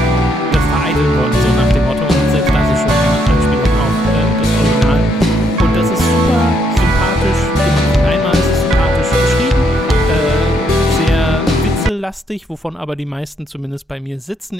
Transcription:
Already playing: fingered electric bass B1, overdriven electric guitar E3 B3 E4 G4, clean electric guitar D4 D5, soft synth lead G4, twelve-string acoustic guitar B4
0.15 overdriven electric guitar B3 E4 G4, twelve-string acoustic guitar G4
0.53 fingered electric bass D2, overdriven electric guitar D3 A3 D4 F#4, clean electric guitar F#3 C#5, twelve-string acoustic guitar A4, kick, open hi-hat
0.93 fingered electric bass D2, overdriven electric guitar A3 D4 F#4, soft synth lead A4, twelve-string acoustic guitar G#5
1.32 fingered electric bass B1, overdriven electric guitar D3 A3 D4 F#4, twelve-string acoustic guitar F#4, soft synth lead D5, open hi-hat
1.71 twelve-string acoustic guitar F#4, kick
2.09 fingered electric bass D2, twelve-string acoustic guitar F#4, snare, open hi-hat
2.14 soft synth lead C#5
2.47 fingered electric bass D2, clean electric guitar D3 F#3 C#5, overdriven electric guitar F#4, twelve-string acoustic guitar A4, kick
2.51 overdriven electric guitar A3 D4, soft synth lead E5
2.87 fingered electric bass A1, overdriven electric guitar D3 A3 D4 F#4, clean electric guitar F#3 C#5, twelve-string acoustic guitar A4, soft synth lead D5, open hi-hat
3.27 fingered electric bass D2, overdriven electric guitar A3 D4 F#4, twelve-string acoustic guitar F#4, soft synth lead B4, kick
3.64 fingered electric bass A1, overdriven electric guitar A2 E3 A3 C#4 E4, clean electric guitar B3 A4 C#5, twelve-string acoustic guitar C#5, kick, open hi-hat
4.03 fingered electric bass A1, overdriven electric guitar A3 C#4 E4, twelve-string acoustic guitar B4
4.08 soft synth lead C#5
4.43 fingered electric bass A1, overdriven electric guitar E3 A3 C#4 E4, twelve-string acoustic guitar A4, soft synth lead B4, open hi-hat
4.64 snare
4.82 fingered electric bass A1, twelve-string acoustic guitar A4, kick
5.20 fingered electric bass A1, twelve-string acoustic guitar A4, snare, open hi-hat
5.58 fingered electric bass A2, clean electric guitar B3 A4 C#5, overdriven electric guitar C#4 E4, twelve-string acoustic guitar B4, kick
5.62 overdriven electric guitar A3
5.99 fingered electric bass E2, overdriven electric guitar E3 A3 C#4 E4, clean electric guitar B3 A4 C#5, twelve-string acoustic guitar B4, open hi-hat
6.39 overdriven electric guitar A3 C#4 E4, twelve-string acoustic guitar G#5
6.77 fingered electric bass E1, overdriven electric guitar E3 G3 B3, clean electric guitar D4 B4, twelve-string acoustic guitar B4, kick, open hi-hat
6.81 overdriven electric guitar E4
7.16 fingered electric bass E1, overdriven electric guitar G3 B3 E4, twelve-string acoustic guitar A4
7.22 soft synth lead B4
7.55 fingered electric bass D2, overdriven electric guitar E3 G3 B3 E4, twelve-string acoustic guitar G4, open hi-hat
7.59 soft synth lead D5
7.76 snare
7.95 twelve-string acoustic guitar G4, kick
8.33 fingered electric bass E1, twelve-string acoustic guitar G4, snare, open hi-hat
8.37 soft synth lead C#5
8.71 fingered electric bass E1, overdriven electric guitar B3 E4, clean electric guitar D4 B4, twelve-string acoustic guitar B4, kick
8.75 clean electric guitar E3, overdriven electric guitar G3
9.11 fingered electric bass B1, overdriven electric guitar E3 G3 B3 E4, clean electric guitar D4 B4, twelve-string acoustic guitar B4, soft synth lead B4, open hi-hat
9.51 fingered electric bass E1, overdriven electric guitar G3 B3 E4, twelve-string acoustic guitar G4, kick
9.90 fingered electric bass E1, overdriven electric guitar E3 G3 B3 E4, clean electric guitar D4 B4, soft synth lead A4, twelve-string acoustic guitar B4, kick, open hi-hat
10.29 fingered electric bass E1, overdriven electric guitar G3 B3 E4, twelve-string acoustic guitar A4
10.67 fingered electric bass E1, overdriven electric guitar E3 G3 B3 E4, soft synth lead G4, twelve-string acoustic guitar G4, open hi-hat
10.89 snare
11.07 fingered electric bass E1, twelve-string acoustic guitar G4, kick
11.47 fingered electric bass E1, twelve-string acoustic guitar G4, snare, open hi-hat
11.84 fingered electric bass E2, overdriven electric guitar B3 E4, twelve-string acoustic guitar B4, clean electric guitar B4, kick

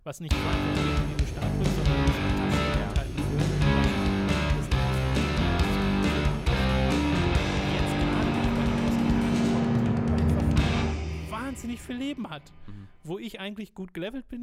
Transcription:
0.31 fingered electric bass G1, overdriven electric guitar G2 D3 G3, kick, open hi-hat
0.53 kick, open hi-hat
0.75 fingered electric bass D2, overdriven electric guitar D3 A3 D4, snare, open hi-hat
0.97 kick, open hi-hat
1.19 kick, open hi-hat
1.42 fingered electric bass G1, overdriven electric guitar G2 D3, open hi-hat
1.64 fingered electric bass G1, overdriven electric guitar G2 D3, snare, open hi-hat
1.85 fingered electric bass C#2, overdriven electric guitar C#3 G#3 C#4, kick, open hi-hat
2.07 fingered electric bass G1, overdriven electric guitar G2 D3 G3, kick, open hi-hat
2.29 kick, open hi-hat
2.51 fingered electric bass D2, overdriven electric guitar D3 A3 D4, snare, open hi-hat
2.74 kick, open hi-hat
2.96 kick, open hi-hat
3.18 fingered electric bass G1, overdriven electric guitar G2 D3, open hi-hat
3.39 fingered electric bass G1, overdriven electric guitar G2 D3, snare, open hi-hat
3.61 fingered electric bass C#2, overdriven electric guitar C#3 G#3 C#4, kick, open hi-hat
3.83 fingered electric bass G1, overdriven electric guitar G2 D3 G3, kick, open hi-hat
4.06 kick, open hi-hat
4.28 fingered electric bass D2, overdriven electric guitar D3 A3 D4, snare, open hi-hat
4.50 kick, open hi-hat
4.72 fingered electric bass C2, overdriven electric guitar C3 G3 C4, kick, open hi-hat
4.94 open hi-hat
5.15 fingered electric bass D2, overdriven electric guitar D3 A3 D4, snare, open hi-hat
5.37 fingered electric bass F1, overdriven electric guitar F2 C3 F3, kick, open hi-hat
5.59 fingered electric bass G1, overdriven electric guitar G2 D3 G3, kick, open hi-hat
5.82 open hi-hat
6.03 fingered electric bass D2, overdriven electric guitar D3 A3 D4, snare, open hi-hat
6.25 kick, open hi-hat
6.46 fingered electric bass C2, overdriven electric guitar C3 G3 C4, kick, open hi-hat
6.69 open hi-hat
6.90 fingered electric bass D2, overdriven electric guitar D3 A3 D4, snare, open hi-hat
7.12 fingered electric bass F1, overdriven electric guitar F2 C3 F3, snare
7.24 floor tom
7.33 fingered electric bass G1, overdriven electric guitar G2 D3 G3 A#3 D4, kick, crash
7.38 overdriven electric guitar G4
7.57 kick, crash
7.69 crash
7.79 kick, crash
7.91 crash
8.01 kick, crash
8.13 crash
8.23 kick, crash
8.34 crash
8.44 kick, crash
8.55 crash
8.66 kick, crash
8.78 crash
8.88 kick, crash
8.99 crash
9.10 kick, crash
9.21 crash
9.34 snare
9.44 snare
9.53 high tom
9.64 high tom
9.75 high tom
9.86 mid tom
9.97 mid tom
10.08 mid tom
10.18 mid tom
10.30 mid tom
10.40 floor tom
10.51 floor tom
10.56 fingered electric bass G1, overdriven electric guitar G2 D3 G3 A#3 D4, kick, snare, crash
10.61 overdriven electric guitar G4

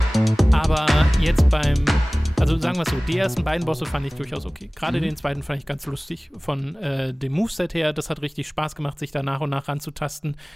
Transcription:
0.02 closed hi-hat
0.14 analog synth bass A2, closed hi-hat
0.27 closed hi-hat
0.39 analog synth bass D2, kick, closed hi-hat
0.52 closed hi-hat
0.64 analog synth bass D1, closed hi-hat
0.77 closed hi-hat
0.89 analog synth bass D2, kick, clap, closed hi-hat
1.01 kick
1.14 analog synth bass D1, closed hi-hat
1.26 analog synth bass D1, closed hi-hat
1.38 analog synth bass D2, kick, closed hi-hat
1.51 closed hi-hat
1.63 analog synth bass D1, closed hi-hat
1.76 closed hi-hat
1.88 analog synth bass D2, kick, clap, closed hi-hat
2.13 analog synth bass D1, closed hi-hat
2.25 closed hi-hat
2.38 analog synth bass B1, kick, closed hi-hat
2.50 closed hi-hat
2.62 analog synth bass B2, closed hi-hat
2.75 closed hi-hat
2.87 analog synth bass B1, kick, clap, closed hi-hat
3.12 analog synth bass B2, closed hi-hat
3.24 analog synth bass B2, closed hi-hat
3.37 analog synth bass B1, kick, closed hi-hat
3.49 closed hi-hat
3.61 analog synth bass B2, closed hi-hat
3.74 closed hi-hat
3.86 analog synth bass B1, kick, clap, closed hi-hat
4.11 analog synth bass B2, closed hi-hat
4.24 closed hi-hat
4.36 analog synth bass D2, kick, closed hi-hat
4.48 closed hi-hat
4.61 analog synth bass D1, closed hi-hat
4.73 closed hi-hat
4.85 analog synth bass D2, kick, clap, closed hi-hat
4.98 kick
5.10 analog synth bass D1, closed hi-hat
5.23 analog synth bass D1, closed hi-hat
5.35 analog synth bass D2, kick, closed hi-hat
5.48 closed hi-hat
5.60 analog synth bass D1, closed hi-hat
5.72 closed hi-hat
5.85 analog synth bass D2, kick, clap, closed hi-hat
6.09 analog synth bass D1, closed hi-hat
6.22 closed hi-hat
6.34 analog synth bass A1, kick, closed hi-hat
6.47 closed hi-hat
6.59 analog synth bass A2, closed hi-hat
6.72 closed hi-hat
6.84 analog synth bass A1, kick, clap, closed hi-hat
6.96 kick, closed hi-hat
7.09 analog synth bass A2, closed hi-hat
7.21 analog synth bass A2, closed hi-hat
7.33 analog synth bass A1, kick, closed hi-hat
7.46 closed hi-hat
7.58 analog synth bass A2, closed hi-hat
7.70 closed hi-hat
7.83 analog synth bass A1, kick, clap, closed hi-hat
8.08 analog synth bass A2, closed hi-hat
8.20 closed hi-hat

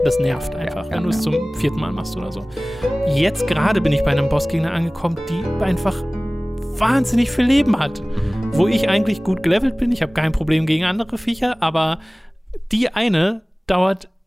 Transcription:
Already playing: upright bass B1, steel-string acoustic guitar E3 B3 B4
0.06 steel-string acoustic guitar D5
0.30 upright bass D2, steel-string acoustic guitar D3 F#4
0.94 steel-string acoustic guitar A3
1.32 steel-string acoustic guitar C5
1.55 upright bass A1, steel-string acoustic guitar A2
1.96 steel-string acoustic guitar F#4
2.19 steel-string acoustic guitar C3
2.57 steel-string acoustic guitar B2 A4
2.82 upright bass A1, steel-string acoustic guitar A2 A3 C#4 G4 C#5
3.22 steel-string acoustic guitar E4
3.35 steel-string acoustic guitar G4
3.39 steel-string acoustic guitar B4
3.46 steel-string acoustic guitar A3 C5
3.85 steel-string acoustic guitar C#5
4.10 upright bass E2, steel-string acoustic guitar E3 C#5
4.76 steel-string acoustic guitar C#3
5.17 steel-string acoustic guitar D3 A4
5.41 upright bass E1, steel-string acoustic guitar E3 G#3 D4 G#4
5.86 steel-string acoustic guitar D4
6.13 steel-string acoustic guitar G#3
6.82 upright bass B1, steel-string acoustic guitar B2
7.28 steel-string acoustic guitar D4
7.57 upright bass E2, steel-string acoustic guitar G#3 D4
7.79 upright bass D2
8.02 upright bass C#2, steel-string acoustic guitar G#4
8.18 upright bass B1
8.33 upright bass A1, steel-string acoustic guitar A2
8.43 steel-string acoustic guitar A3
8.53 steel-string acoustic guitar C#4
8.63 steel-string acoustic guitar G4
8.71 steel-string acoustic guitar C#5

